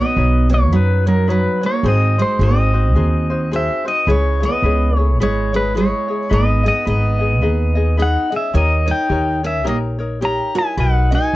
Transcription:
Already playing: B3 D#4 F#4 C#5 D#5
0.16 B1 D#4 F#4 B4 C#5
0.49 A#3 D#4 F#4 C#5
0.54 C#5
0.72 F#2 F#3 D#4 F#4 B4 C#5
1.06 F#3 D#4 F#4 A#4 C#5
1.27 F#3 D#4 F#4 B4 C#5
1.32 B4
1.61 A#3 D#4 F#4 C#5
1.66 C#5
1.83 G#1 C4 D#4 F#4 G#4 C5
1.88 D#5
2.18 G#3 D#4 F#4 C5
2.39 G#1 C4 D#4 F#4 G#4 C5 D#5
2.73 D#4 F#4 C5
2.95 D#2 D#4 F#4 G#4 C5
3.30 D#4 F#4 C5
3.51 C4 D#4 F#4 G#4 C5
3.56 E5
3.85 C4 D#4 F#4 C5 D#5
4.07 C#2 G#3 E4 G#4 B4 C#5
4.11 C#5
4.40 B3 E4 G#4 C#5
4.45 D#5
4.62 C#2 E4 G#4 B4 C#5
4.96 A3 E4 G#4 C#5
5.18 G#1 G#3 E4 G#4 B4 C#5
5.23 C#5
5.53 G#3 E4 G#4 B4 C#5
5.75 G#3 E4 G#4 B4 C#5
6.08 E4 G#4 C#5
6.29 G#1 B3 D#4 G#4 B4 D#5
6.34 D#5
6.63 B3 D#4 G#4 D#5
6.68 D#5
6.85 G#1 B3 D#4 G#4 B4 D#5
6.90 D#5
7.19 D#4 G#4 D#5
7.42 D#2 D#4 G#4 B4 D#5
7.75 D#4 G#4 D#5
7.97 D#4 G#4 B4 D#5
8.02 F#5
8.30 C#4 D#4 G#4 D#5
8.36 E5
8.53 D#2 A#3 D#4 G4 A#4 C#5 D#5
8.86 D#4 A#4 C#5
8.91 G5
9.09 D#2 D#4 G4 A#4 C#5
9.43 C#4 D#4 A#4 C#5 E5
9.64 A#1 A#3 D#4 G4 A#4 C#5
9.69 D#5
9.99 D#4 A#4 C#5
10.21 D#4 G4 A#4 C#5
10.25 A#5
10.55 D#4 E4 A#4 C#5 G#5
10.77 B1 D#4 F#4 A#4 B4 D#5 F#5
11.11 D#4 F#4 A#4 D#5
11.15 G#5

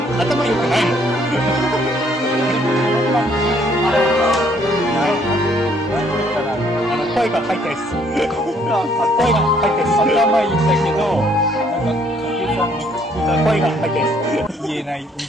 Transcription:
0.07 B1 B2 B3 F4 G4 B4 D5 G5
0.29 D4 F4 D5 F5
0.50 B3 D#4 G4 B4 G5
0.71 D4 F4 D5 F5
0.92 B3 G4 B4 G5
1.13 D4 F4 D5 F5
1.35 C2 C3 D#4 G4 C5 D#5 G5
1.57 C4 D#4 D#5 C6
1.78 D#4 G4 C5 G5
2.00 C4 D#4 D#5 C6
2.21 D#4 G4 C5 G5
2.41 C4 D#4 D#5 C6
2.63 G#3 D#4 F4 C5 G#5
2.85 C4 G#4 D#5 C6
3.07 G#3 D#4 C5 G#5
3.28 D2 G#3 F4 G#4 F5 A#5
3.50 A#3 D4 A#4 G#5
3.71 G#3 F4 G#4 A#5
3.92 D#2 G3 G4 C5 D#5 A#5
4.15 A#3 D#4 A#4 G5
4.37 G3 G4 A#4 D#5 A#5
4.57 F1 F2 G#3 G4 G#4 D5 A#5
4.80 A#3 F4 A#4 G#5
4.91 D#4
5.01 G#3 D4 G#4 D5 A#5
5.22 G1 G2 G3 F4 G4 A#4 G5 A#5
5.44 A#3 A#4 D#5 G5
5.66 G3 D#4 G4 G5 A#5
5.88 G#1 G#2 G#3 D#4 G4 C5 G#5
6.10 C4 G#4 D#5 C6
6.33 G#3 D#4 G4 C5 G#5
6.56 A#1 A#2 F3 D#4 F4 A#4 D#5
6.79 A#3 F4 A#4 F5
7.02 F3 D#4 F4 D#5
7.24 D4 F4 D5
7.48 A#3 D4 A#4 F5
7.70 D4 F4 D5
7.92 D#2 A#3 G4 C5 G5
8.36 D#4 G4 A#4 G#5
8.58 A#2 A#4 A#5
9.01 D#4 G4 A#4
9.22 D#2 C4 G#4 C6
9.65 D#4 G#4 C5 G5
9.86 D#2 C5 G#5
10.29 D#4 G#4 C5
10.50 D#2 A#3 G4 A#4 A#5
10.85 G5
10.93 D#4 G4 D#5 G5
11.15 G#1 G#2 C4 D#4 C5 G#5
11.59 C4 D#4 D#5 F5
11.81 A#1 A#2 A#3 D#4 A#4 G5
12.25 A#3 D#4 D#5
12.47 A#1 A#2 A#3 D4 F5 G#5
12.59 C6
12.70 D#5 A#5
12.82 C6
12.92 A#3 F4 D5 A#5
13.04 G#5
13.14 D#2 D#3 A#3 D#4 G5
13.36 A#3 G4 D#5
13.58 A#3 G4 D#5 G#5
13.79 A#2 G3 D4 G4 A#5
14.00 G3 A#3 G4 C5 D#5
14.21 G#3 A#3 G4 A#4 D#5
14.43 D#2 C4

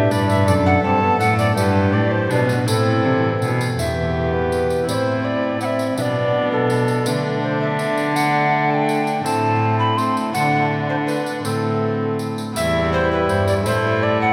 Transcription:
Already playing: A2 B2 D4 G4 E5
0.11 G2 B4 D5, tambourine
0.29 E5, tambourine
0.43 F#3 D4 A4
0.47 F#2 A4 D5, tambourine
0.66 F#5
0.80 G2 D4 A4 A5
0.84 C4
1.02 B3
1.20 A2 A3 F#5, tambourine
1.38 D5, tambourine
1.53 D4 G4 B4
1.57 G2 D4, tambourine
1.93 A2 D5
2.11 C5
2.27 B2 D4 G4 B4, tambourine
2.31 B2
2.49 B3, tambourine
2.64 A2 A3 C4 E4 A4 C5
2.68 tambourine
3.04 C3 E3
3.42 B2, tambourine
3.61 tambourine
3.75 E2 B3 E4 G4 E5, tambourine
3.79 E2
4.33 B4
4.52 tambourine
4.70 tambourine
4.84 A2 C4 E4 A4
4.88 A2 C4 D5, tambourine
4.94 C5
5.25 D5
5.57 C4 E4 A4, tambourine
5.62 E5 F#5
5.79 tambourine
5.94 B2 F#3 B3 D4 E5, tambourine
5.98 B3 D5
6.52 A4
6.70 tambourine
6.88 tambourine
7.03 D3 A3 D4 A4 B4, tambourine
7.43 C5
7.61 E5
7.79 tambourine
7.97 tambourine
8.12 A3 D4 F#5, tambourine
8.70 G5 A5
8.89 tambourine
9.07 tambourine
9.21 A2 A3 C4 E4 A5
9.25 A2, tambourine
9.79 B5
9.97 A3 C4 C6, tambourine
10.17 tambourine
10.30 D3 A3 D4 F#4 F#5
10.35 D3 A3, tambourine
10.89 C5
11.07 B4, tambourine
11.26 tambourine
11.41 A2 A3 C4 E4 A4, tambourine
11.45 A2
12.19 tambourine
12.38 tambourine
12.52 E2 G3 B3 E4 G4, tambourine
12.56 E2 E4 E5
12.93 C5
13.12 B4
13.29 G2 C5, tambourine
13.48 D5, tambourine
13.62 A2 C4 E4 A4
13.66 A2 A3 C5, tambourine
14.03 D5
14.21 F#5

